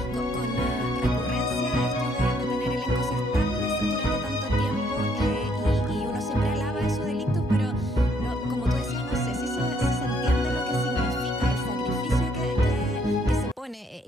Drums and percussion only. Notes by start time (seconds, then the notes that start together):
0.58 taiko
1.04 taiko
1.73 taiko
2.19 taiko
2.89 taiko
3.35 taiko
4.04 taiko
4.50 taiko
5.20 taiko
5.66 taiko
6.35 taiko
6.81 taiko
7.27 taiko mid
7.51 taiko high
7.74 taiko low
7.97 taiko
8.66 taiko
9.13 taiko
9.81 taiko
10.28 taiko
10.96 taiko
11.43 taiko
12.11 taiko
12.58 taiko
13.27 taiko